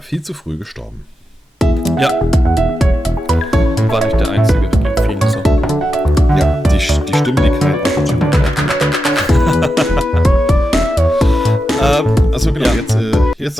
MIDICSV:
0, 0, Header, 1, 7, 480
1, 0, Start_track
1, 0, Tempo, 480000
1, 1611, Time_signature, 4, 2, 24, 8
1, 13331, End_track
2, 0, Start_track
2, 0, Title_t, "Grand piano"
2, 0, Program_c, 0, 0
2, 1612, Note_on_c, 0, 76, 87
2, 1686, Note_off_c, 0, 76, 0
2, 1972, Note_on_c, 0, 78, 75
2, 2046, Note_off_c, 0, 78, 0
2, 2092, Note_on_c, 0, 76, 73
2, 2167, Note_off_c, 0, 76, 0
2, 2452, Note_on_c, 0, 78, 66
2, 2527, Note_off_c, 0, 78, 0
2, 2571, Note_on_c, 0, 76, 81
2, 2721, Note_off_c, 0, 76, 0
2, 2812, Note_on_c, 0, 73, 78
2, 2887, Note_off_c, 0, 73, 0
2, 3292, Note_on_c, 0, 71, 66
2, 3367, Note_off_c, 0, 71, 0
2, 3532, Note_on_c, 0, 73, 98
2, 3606, Note_off_c, 0, 73, 0
2, 3892, Note_on_c, 0, 76, 71
2, 3966, Note_off_c, 0, 76, 0
2, 4012, Note_on_c, 0, 73, 79
2, 4087, Note_off_c, 0, 73, 0
2, 4372, Note_on_c, 0, 76, 64
2, 4446, Note_off_c, 0, 76, 0
2, 4491, Note_on_c, 0, 71, 81
2, 4566, Note_off_c, 0, 71, 0
2, 4850, Note_on_c, 0, 73, 75
2, 4925, Note_off_c, 0, 73, 0
2, 4971, Note_on_c, 0, 71, 77
2, 5046, Note_off_c, 0, 71, 0
2, 5211, Note_on_c, 0, 73, 73
2, 5286, Note_off_c, 0, 73, 0
2, 5452, Note_on_c, 0, 76, 91
2, 5526, Note_off_c, 0, 76, 0
2, 5811, Note_on_c, 0, 78, 76
2, 5886, Note_off_c, 0, 78, 0
2, 5931, Note_on_c, 0, 76, 81
2, 6006, Note_off_c, 0, 76, 0
2, 6292, Note_on_c, 0, 78, 68
2, 6367, Note_off_c, 0, 78, 0
2, 6413, Note_on_c, 0, 76, 82
2, 6562, Note_off_c, 0, 76, 0
2, 6654, Note_on_c, 0, 74, 80
2, 6728, Note_off_c, 0, 74, 0
2, 7133, Note_on_c, 0, 71, 65
2, 7207, Note_off_c, 0, 71, 0
2, 7372, Note_on_c, 0, 73, 103
2, 7447, Note_off_c, 0, 73, 0
2, 7732, Note_on_c, 0, 74, 72
2, 7806, Note_off_c, 0, 74, 0
2, 7852, Note_on_c, 0, 73, 82
2, 7927, Note_off_c, 0, 73, 0
2, 8211, Note_on_c, 0, 74, 68
2, 8286, Note_off_c, 0, 74, 0
2, 8330, Note_on_c, 0, 71, 78
2, 8405, Note_off_c, 0, 71, 0
2, 8690, Note_on_c, 0, 73, 76
2, 8765, Note_off_c, 0, 73, 0
2, 8810, Note_on_c, 0, 71, 80
2, 8885, Note_off_c, 0, 71, 0
2, 9050, Note_on_c, 0, 73, 77
2, 9125, Note_off_c, 0, 73, 0
2, 13331, End_track
3, 0, Start_track
3, 0, Title_t, "Analog synth lead"
3, 0, Program_c, 1, 81
3, 9290, Note_on_c, 1, 71, 88
3, 9737, Note_off_c, 1, 71, 0
3, 9769, Note_on_c, 1, 71, 94
3, 10249, Note_on_c, 1, 73, 100
3, 10264, Note_off_c, 1, 71, 0
3, 10488, Note_on_c, 1, 74, 100
3, 10503, Note_off_c, 1, 73, 0
3, 10728, Note_on_c, 1, 76, 108
3, 10743, Note_off_c, 1, 74, 0
3, 10968, Note_on_c, 1, 73, 97
3, 10983, Note_off_c, 1, 76, 0
3, 11209, Note_on_c, 1, 71, 99
3, 11224, Note_off_c, 1, 73, 0
3, 11684, Note_off_c, 1, 71, 0
3, 11690, Note_on_c, 1, 69, 81
3, 12610, Note_off_c, 1, 69, 0
3, 13134, Note_on_c, 1, 71, 86
3, 13331, Note_off_c, 1, 71, 0
3, 13331, End_track
4, 0, Start_track
4, 0, Title_t, "Synth arpeggio sound"
4, 0, Program_c, 2, 84
4, 1611, Note_on_c, 2, 52, 91
4, 1704, Note_off_c, 2, 52, 0
4, 1732, Note_on_c, 2, 52, 70
4, 1825, Note_off_c, 2, 52, 0
4, 1851, Note_on_c, 2, 56, 80
4, 1945, Note_off_c, 2, 56, 0
4, 1971, Note_on_c, 2, 68, 77
4, 2065, Note_off_c, 2, 68, 0
4, 2091, Note_on_c, 2, 76, 93
4, 2185, Note_off_c, 2, 76, 0
4, 2210, Note_on_c, 2, 68, 76
4, 2304, Note_off_c, 2, 68, 0
4, 2330, Note_on_c, 2, 76, 80
4, 2424, Note_off_c, 2, 76, 0
4, 2571, Note_on_c, 2, 52, 84
4, 2665, Note_off_c, 2, 52, 0
4, 2691, Note_on_c, 2, 52, 70
4, 2785, Note_off_c, 2, 52, 0
4, 2811, Note_on_c, 2, 56, 73
4, 2905, Note_off_c, 2, 56, 0
4, 3050, Note_on_c, 2, 76, 88
4, 3144, Note_off_c, 2, 76, 0
4, 3171, Note_on_c, 2, 68, 72
4, 3265, Note_off_c, 2, 68, 0
4, 3291, Note_on_c, 2, 83, 88
4, 3384, Note_off_c, 2, 83, 0
4, 3411, Note_on_c, 2, 92, 87
4, 3505, Note_off_c, 2, 92, 0
4, 3531, Note_on_c, 2, 52, 89
4, 3625, Note_off_c, 2, 52, 0
4, 3651, Note_on_c, 2, 52, 70
4, 3745, Note_off_c, 2, 52, 0
4, 3771, Note_on_c, 2, 57, 81
4, 3865, Note_off_c, 2, 57, 0
4, 3892, Note_on_c, 2, 69, 75
4, 3985, Note_off_c, 2, 69, 0
4, 4011, Note_on_c, 2, 76, 90
4, 4105, Note_off_c, 2, 76, 0
4, 4131, Note_on_c, 2, 69, 77
4, 4225, Note_off_c, 2, 69, 0
4, 4251, Note_on_c, 2, 76, 80
4, 4344, Note_off_c, 2, 76, 0
4, 4491, Note_on_c, 2, 52, 85
4, 4584, Note_off_c, 2, 52, 0
4, 4611, Note_on_c, 2, 52, 70
4, 4704, Note_off_c, 2, 52, 0
4, 4730, Note_on_c, 2, 57, 75
4, 4824, Note_off_c, 2, 57, 0
4, 4971, Note_on_c, 2, 76, 89
4, 5064, Note_off_c, 2, 76, 0
4, 5091, Note_on_c, 2, 69, 74
4, 5185, Note_off_c, 2, 69, 0
4, 5211, Note_on_c, 2, 85, 90
4, 5305, Note_off_c, 2, 85, 0
4, 5330, Note_on_c, 2, 93, 85
4, 5424, Note_off_c, 2, 93, 0
4, 5451, Note_on_c, 2, 50, 93
4, 5544, Note_off_c, 2, 50, 0
4, 5571, Note_on_c, 2, 50, 70
4, 5665, Note_off_c, 2, 50, 0
4, 5691, Note_on_c, 2, 54, 79
4, 5784, Note_off_c, 2, 54, 0
4, 5810, Note_on_c, 2, 66, 76
4, 5904, Note_off_c, 2, 66, 0
4, 5931, Note_on_c, 2, 74, 89
4, 6024, Note_off_c, 2, 74, 0
4, 6051, Note_on_c, 2, 66, 77
4, 6144, Note_off_c, 2, 66, 0
4, 6170, Note_on_c, 2, 74, 85
4, 6264, Note_off_c, 2, 74, 0
4, 6410, Note_on_c, 2, 50, 83
4, 6504, Note_off_c, 2, 50, 0
4, 6531, Note_on_c, 2, 50, 71
4, 6625, Note_off_c, 2, 50, 0
4, 6651, Note_on_c, 2, 54, 75
4, 6745, Note_off_c, 2, 54, 0
4, 6891, Note_on_c, 2, 74, 87
4, 6985, Note_off_c, 2, 74, 0
4, 7011, Note_on_c, 2, 66, 71
4, 7105, Note_off_c, 2, 66, 0
4, 7131, Note_on_c, 2, 81, 88
4, 7225, Note_off_c, 2, 81, 0
4, 7251, Note_on_c, 2, 90, 86
4, 7345, Note_off_c, 2, 90, 0
4, 7371, Note_on_c, 2, 50, 93
4, 7464, Note_off_c, 2, 50, 0
4, 7492, Note_on_c, 2, 50, 68
4, 7585, Note_off_c, 2, 50, 0
4, 7611, Note_on_c, 2, 54, 83
4, 7705, Note_off_c, 2, 54, 0
4, 7731, Note_on_c, 2, 66, 75
4, 7825, Note_off_c, 2, 66, 0
4, 7851, Note_on_c, 2, 74, 90
4, 7945, Note_off_c, 2, 74, 0
4, 7971, Note_on_c, 2, 66, 78
4, 8065, Note_off_c, 2, 66, 0
4, 8091, Note_on_c, 2, 74, 84
4, 8185, Note_off_c, 2, 74, 0
4, 8331, Note_on_c, 2, 50, 82
4, 8425, Note_off_c, 2, 50, 0
4, 8452, Note_on_c, 2, 50, 71
4, 8546, Note_off_c, 2, 50, 0
4, 8572, Note_on_c, 2, 54, 77
4, 8665, Note_off_c, 2, 54, 0
4, 8812, Note_on_c, 2, 74, 90
4, 8905, Note_off_c, 2, 74, 0
4, 8932, Note_on_c, 2, 66, 72
4, 9025, Note_off_c, 2, 66, 0
4, 9052, Note_on_c, 2, 81, 88
4, 9145, Note_off_c, 2, 81, 0
4, 9171, Note_on_c, 2, 90, 85
4, 9265, Note_off_c, 2, 90, 0
4, 13331, End_track
5, 0, Start_track
5, 0, Title_t, "FM electric piano"
5, 0, Program_c, 3, 5
5, 1611, Note_on_c, 3, 59, 70
5, 1611, Note_on_c, 3, 64, 64
5, 1611, Note_on_c, 3, 68, 75
5, 3493, Note_off_c, 3, 59, 0
5, 3493, Note_off_c, 3, 64, 0
5, 3493, Note_off_c, 3, 68, 0
5, 3530, Note_on_c, 3, 69, 75
5, 3531, Note_on_c, 3, 61, 70
5, 3531, Note_on_c, 3, 64, 63
5, 5412, Note_off_c, 3, 61, 0
5, 5412, Note_off_c, 3, 64, 0
5, 5412, Note_off_c, 3, 69, 0
5, 5450, Note_on_c, 3, 62, 72
5, 5450, Note_on_c, 3, 66, 67
5, 5450, Note_on_c, 3, 69, 81
5, 7332, Note_off_c, 3, 62, 0
5, 7332, Note_off_c, 3, 66, 0
5, 7332, Note_off_c, 3, 69, 0
5, 7370, Note_on_c, 3, 62, 72
5, 7370, Note_on_c, 3, 66, 64
5, 7370, Note_on_c, 3, 71, 81
5, 9252, Note_off_c, 3, 62, 0
5, 9252, Note_off_c, 3, 66, 0
5, 9252, Note_off_c, 3, 71, 0
5, 9290, Note_on_c, 3, 59, 63
5, 9290, Note_on_c, 3, 64, 58
5, 9290, Note_on_c, 3, 68, 71
5, 11172, Note_off_c, 3, 59, 0
5, 11172, Note_off_c, 3, 64, 0
5, 11172, Note_off_c, 3, 68, 0
5, 11210, Note_on_c, 3, 64, 58
5, 11211, Note_on_c, 3, 61, 63
5, 11211, Note_on_c, 3, 69, 67
5, 13092, Note_off_c, 3, 61, 0
5, 13092, Note_off_c, 3, 64, 0
5, 13092, Note_off_c, 3, 69, 0
5, 13131, Note_on_c, 3, 62, 63
5, 13131, Note_on_c, 3, 66, 58
5, 13131, Note_on_c, 3, 69, 69
5, 13331, Note_off_c, 3, 62, 0
5, 13331, Note_off_c, 3, 66, 0
5, 13331, Note_off_c, 3, 69, 0
5, 13331, End_track
6, 0, Start_track
6, 0, Title_t, "Analog synth bass"
6, 0, Program_c, 4, 38
6, 1612, Note_on_c, 4, 28, 98
6, 1710, Note_off_c, 4, 28, 0
6, 1851, Note_on_c, 4, 40, 97
6, 1950, Note_off_c, 4, 40, 0
6, 2212, Note_on_c, 4, 28, 86
6, 2311, Note_off_c, 4, 28, 0
6, 2451, Note_on_c, 4, 40, 86
6, 2550, Note_off_c, 4, 40, 0
6, 2572, Note_on_c, 4, 28, 103
6, 2671, Note_off_c, 4, 28, 0
6, 2809, Note_on_c, 4, 28, 90
6, 2909, Note_off_c, 4, 28, 0
6, 3052, Note_on_c, 4, 28, 91
6, 3150, Note_off_c, 4, 28, 0
6, 3292, Note_on_c, 4, 40, 101
6, 3391, Note_off_c, 4, 40, 0
6, 3531, Note_on_c, 4, 33, 97
6, 3630, Note_off_c, 4, 33, 0
6, 3771, Note_on_c, 4, 45, 96
6, 3870, Note_off_c, 4, 45, 0
6, 4131, Note_on_c, 4, 33, 98
6, 4230, Note_off_c, 4, 33, 0
6, 4370, Note_on_c, 4, 45, 99
6, 4470, Note_off_c, 4, 45, 0
6, 4491, Note_on_c, 4, 33, 106
6, 4590, Note_off_c, 4, 33, 0
6, 4730, Note_on_c, 4, 33, 99
6, 4830, Note_off_c, 4, 33, 0
6, 4971, Note_on_c, 4, 33, 98
6, 5070, Note_off_c, 4, 33, 0
6, 5212, Note_on_c, 4, 45, 93
6, 5311, Note_off_c, 4, 45, 0
6, 5451, Note_on_c, 4, 38, 105
6, 5550, Note_off_c, 4, 38, 0
6, 5692, Note_on_c, 4, 50, 90
6, 5791, Note_off_c, 4, 50, 0
6, 6051, Note_on_c, 4, 38, 89
6, 6150, Note_off_c, 4, 38, 0
6, 6291, Note_on_c, 4, 50, 87
6, 6390, Note_off_c, 4, 50, 0
6, 6411, Note_on_c, 4, 38, 102
6, 6510, Note_off_c, 4, 38, 0
6, 6649, Note_on_c, 4, 38, 87
6, 6749, Note_off_c, 4, 38, 0
6, 6890, Note_on_c, 4, 38, 94
6, 6990, Note_off_c, 4, 38, 0
6, 7131, Note_on_c, 4, 50, 88
6, 7230, Note_off_c, 4, 50, 0
6, 7371, Note_on_c, 4, 38, 99
6, 7470, Note_off_c, 4, 38, 0
6, 7612, Note_on_c, 4, 50, 100
6, 7711, Note_off_c, 4, 50, 0
6, 7970, Note_on_c, 4, 38, 89
6, 8070, Note_off_c, 4, 38, 0
6, 8212, Note_on_c, 4, 50, 102
6, 8310, Note_off_c, 4, 50, 0
6, 8331, Note_on_c, 4, 38, 107
6, 8430, Note_off_c, 4, 38, 0
6, 8571, Note_on_c, 4, 38, 90
6, 8670, Note_off_c, 4, 38, 0
6, 8811, Note_on_c, 4, 38, 95
6, 8910, Note_off_c, 4, 38, 0
6, 9051, Note_on_c, 4, 50, 99
6, 9150, Note_off_c, 4, 50, 0
6, 9291, Note_on_c, 4, 28, 102
6, 9390, Note_off_c, 4, 28, 0
6, 9532, Note_on_c, 4, 40, 97
6, 9630, Note_off_c, 4, 40, 0
6, 9891, Note_on_c, 4, 28, 89
6, 9990, Note_off_c, 4, 28, 0
6, 10130, Note_on_c, 4, 40, 89
6, 10230, Note_off_c, 4, 40, 0
6, 10251, Note_on_c, 4, 28, 105
6, 10350, Note_off_c, 4, 28, 0
6, 10490, Note_on_c, 4, 28, 89
6, 10589, Note_off_c, 4, 28, 0
6, 10730, Note_on_c, 4, 28, 92
6, 10830, Note_off_c, 4, 28, 0
6, 10970, Note_on_c, 4, 40, 99
6, 11070, Note_off_c, 4, 40, 0
6, 11211, Note_on_c, 4, 33, 98
6, 11310, Note_off_c, 4, 33, 0
6, 11451, Note_on_c, 4, 45, 96
6, 11550, Note_off_c, 4, 45, 0
6, 11812, Note_on_c, 4, 33, 97
6, 11910, Note_off_c, 4, 33, 0
6, 12052, Note_on_c, 4, 45, 100
6, 12151, Note_off_c, 4, 45, 0
6, 12171, Note_on_c, 4, 33, 109
6, 12270, Note_off_c, 4, 33, 0
6, 12412, Note_on_c, 4, 33, 100
6, 12511, Note_off_c, 4, 33, 0
6, 12652, Note_on_c, 4, 33, 101
6, 12751, Note_off_c, 4, 33, 0
6, 12892, Note_on_c, 4, 45, 99
6, 12991, Note_off_c, 4, 45, 0
6, 13132, Note_on_c, 4, 38, 105
6, 13231, Note_off_c, 4, 38, 0
6, 13331, End_track
7, 0, Start_track
7, 0, Title_t, "Drums"
7, 1611, Note_on_c, 9, 36, 102
7, 1611, Note_on_c, 9, 42, 68
7, 1711, Note_off_c, 9, 36, 0
7, 1711, Note_off_c, 9, 42, 0
7, 1853, Note_on_c, 9, 42, 68
7, 1953, Note_off_c, 9, 42, 0
7, 2094, Note_on_c, 9, 42, 65
7, 2194, Note_off_c, 9, 42, 0
7, 2330, Note_on_c, 9, 42, 70
7, 2333, Note_on_c, 9, 36, 84
7, 2430, Note_off_c, 9, 42, 0
7, 2433, Note_off_c, 9, 36, 0
7, 2568, Note_on_c, 9, 42, 64
7, 2668, Note_off_c, 9, 42, 0
7, 2809, Note_on_c, 9, 36, 83
7, 2811, Note_on_c, 9, 42, 62
7, 2909, Note_off_c, 9, 36, 0
7, 2911, Note_off_c, 9, 42, 0
7, 3050, Note_on_c, 9, 42, 76
7, 3150, Note_off_c, 9, 42, 0
7, 3292, Note_on_c, 9, 42, 74
7, 3392, Note_off_c, 9, 42, 0
7, 3530, Note_on_c, 9, 42, 70
7, 3531, Note_on_c, 9, 36, 102
7, 3630, Note_off_c, 9, 42, 0
7, 3631, Note_off_c, 9, 36, 0
7, 3773, Note_on_c, 9, 42, 68
7, 3873, Note_off_c, 9, 42, 0
7, 4014, Note_on_c, 9, 42, 66
7, 4114, Note_off_c, 9, 42, 0
7, 4250, Note_on_c, 9, 42, 70
7, 4350, Note_off_c, 9, 42, 0
7, 4488, Note_on_c, 9, 42, 66
7, 4491, Note_on_c, 9, 36, 86
7, 4588, Note_off_c, 9, 42, 0
7, 4591, Note_off_c, 9, 36, 0
7, 4730, Note_on_c, 9, 36, 80
7, 4731, Note_on_c, 9, 42, 61
7, 4830, Note_off_c, 9, 36, 0
7, 4831, Note_off_c, 9, 42, 0
7, 4972, Note_on_c, 9, 42, 76
7, 5072, Note_off_c, 9, 42, 0
7, 5213, Note_on_c, 9, 42, 77
7, 5313, Note_off_c, 9, 42, 0
7, 5451, Note_on_c, 9, 36, 104
7, 5452, Note_on_c, 9, 42, 68
7, 5551, Note_off_c, 9, 36, 0
7, 5552, Note_off_c, 9, 42, 0
7, 5693, Note_on_c, 9, 42, 69
7, 5793, Note_off_c, 9, 42, 0
7, 5934, Note_on_c, 9, 42, 65
7, 6034, Note_off_c, 9, 42, 0
7, 6170, Note_on_c, 9, 42, 73
7, 6173, Note_on_c, 9, 36, 88
7, 6270, Note_off_c, 9, 42, 0
7, 6273, Note_off_c, 9, 36, 0
7, 6408, Note_on_c, 9, 42, 68
7, 6508, Note_off_c, 9, 42, 0
7, 6649, Note_on_c, 9, 36, 83
7, 6651, Note_on_c, 9, 42, 64
7, 6749, Note_off_c, 9, 36, 0
7, 6751, Note_off_c, 9, 42, 0
7, 6891, Note_on_c, 9, 42, 75
7, 6991, Note_off_c, 9, 42, 0
7, 7133, Note_on_c, 9, 42, 73
7, 7233, Note_off_c, 9, 42, 0
7, 7371, Note_on_c, 9, 36, 101
7, 7371, Note_on_c, 9, 42, 69
7, 7471, Note_off_c, 9, 36, 0
7, 7471, Note_off_c, 9, 42, 0
7, 7613, Note_on_c, 9, 42, 69
7, 7713, Note_off_c, 9, 42, 0
7, 7852, Note_on_c, 9, 38, 107
7, 7854, Note_on_c, 9, 42, 67
7, 7952, Note_off_c, 9, 38, 0
7, 7954, Note_off_c, 9, 42, 0
7, 8090, Note_on_c, 9, 42, 71
7, 8092, Note_on_c, 9, 45, 87
7, 8190, Note_off_c, 9, 42, 0
7, 8192, Note_off_c, 9, 45, 0
7, 8210, Note_on_c, 9, 47, 87
7, 8310, Note_off_c, 9, 47, 0
7, 8329, Note_on_c, 9, 42, 66
7, 8331, Note_on_c, 9, 36, 88
7, 8332, Note_on_c, 9, 39, 53
7, 8429, Note_off_c, 9, 42, 0
7, 8431, Note_off_c, 9, 36, 0
7, 8432, Note_off_c, 9, 39, 0
7, 8451, Note_on_c, 9, 39, 48
7, 8551, Note_off_c, 9, 39, 0
7, 8571, Note_on_c, 9, 42, 63
7, 8572, Note_on_c, 9, 39, 61
7, 8671, Note_off_c, 9, 42, 0
7, 8672, Note_off_c, 9, 39, 0
7, 8691, Note_on_c, 9, 39, 60
7, 8791, Note_off_c, 9, 39, 0
7, 8811, Note_on_c, 9, 39, 73
7, 8811, Note_on_c, 9, 42, 75
7, 8911, Note_off_c, 9, 39, 0
7, 8911, Note_off_c, 9, 42, 0
7, 8931, Note_on_c, 9, 39, 67
7, 9031, Note_off_c, 9, 39, 0
7, 9051, Note_on_c, 9, 39, 85
7, 9053, Note_on_c, 9, 42, 76
7, 9151, Note_off_c, 9, 39, 0
7, 9153, Note_off_c, 9, 42, 0
7, 9171, Note_on_c, 9, 39, 80
7, 9271, Note_off_c, 9, 39, 0
7, 9290, Note_on_c, 9, 42, 66
7, 9291, Note_on_c, 9, 36, 100
7, 9390, Note_off_c, 9, 42, 0
7, 9391, Note_off_c, 9, 36, 0
7, 9532, Note_on_c, 9, 42, 68
7, 9632, Note_off_c, 9, 42, 0
7, 9772, Note_on_c, 9, 38, 108
7, 9774, Note_on_c, 9, 42, 66
7, 9872, Note_off_c, 9, 38, 0
7, 9874, Note_off_c, 9, 42, 0
7, 10010, Note_on_c, 9, 42, 72
7, 10110, Note_off_c, 9, 42, 0
7, 10248, Note_on_c, 9, 42, 67
7, 10251, Note_on_c, 9, 36, 88
7, 10348, Note_off_c, 9, 42, 0
7, 10351, Note_off_c, 9, 36, 0
7, 10489, Note_on_c, 9, 36, 84
7, 10491, Note_on_c, 9, 42, 62
7, 10589, Note_off_c, 9, 36, 0
7, 10591, Note_off_c, 9, 42, 0
7, 10730, Note_on_c, 9, 38, 107
7, 10731, Note_on_c, 9, 42, 80
7, 10830, Note_off_c, 9, 38, 0
7, 10831, Note_off_c, 9, 42, 0
7, 10974, Note_on_c, 9, 42, 80
7, 11074, Note_off_c, 9, 42, 0
7, 11212, Note_on_c, 9, 36, 104
7, 11212, Note_on_c, 9, 42, 68
7, 11311, Note_off_c, 9, 36, 0
7, 11312, Note_off_c, 9, 42, 0
7, 11454, Note_on_c, 9, 42, 71
7, 11554, Note_off_c, 9, 42, 0
7, 11693, Note_on_c, 9, 38, 106
7, 11695, Note_on_c, 9, 42, 68
7, 11793, Note_off_c, 9, 38, 0
7, 11795, Note_off_c, 9, 42, 0
7, 11931, Note_on_c, 9, 42, 73
7, 12031, Note_off_c, 9, 42, 0
7, 12169, Note_on_c, 9, 42, 67
7, 12172, Note_on_c, 9, 36, 86
7, 12269, Note_off_c, 9, 42, 0
7, 12272, Note_off_c, 9, 36, 0
7, 12411, Note_on_c, 9, 42, 61
7, 12511, Note_off_c, 9, 42, 0
7, 12651, Note_on_c, 9, 38, 109
7, 12652, Note_on_c, 9, 42, 77
7, 12751, Note_off_c, 9, 38, 0
7, 12752, Note_off_c, 9, 42, 0
7, 12894, Note_on_c, 9, 42, 75
7, 12994, Note_off_c, 9, 42, 0
7, 13132, Note_on_c, 9, 36, 105
7, 13132, Note_on_c, 9, 42, 71
7, 13232, Note_off_c, 9, 36, 0
7, 13232, Note_off_c, 9, 42, 0
7, 13331, End_track
0, 0, End_of_file